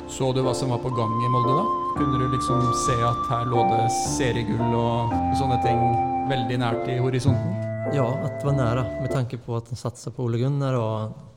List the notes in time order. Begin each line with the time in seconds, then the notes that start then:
Already playing: D2 C4 F4 A4 D5 A5
0.43 C4 F4 A4 D5
0.91 C6
1.43 C4 F4 A4 D5
1.96 D2 D6
2.48 C4 F4 A#4 D5
3.53 C4 F4 A#4 D5 G5
4.05 D2 A5
4.58 A#3 F4 A#4 E5 A#5
5.11 F2 G5
5.63 C4 F4 A4 D5
6.70 C4 F4 A4 D5 F5
7.27 A2 E5
7.85 C4 G4 A4 C5
8.47 D2 E5
9.09 C4 F4 A4 D5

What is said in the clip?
Så du hva som var på gang i Molde da? Kunne du liksom se at her lå det seriegull og, og sånne ting veldig nært i horisonten? Ja, att var nära med tanke på att de satsade på Ole Gunnar och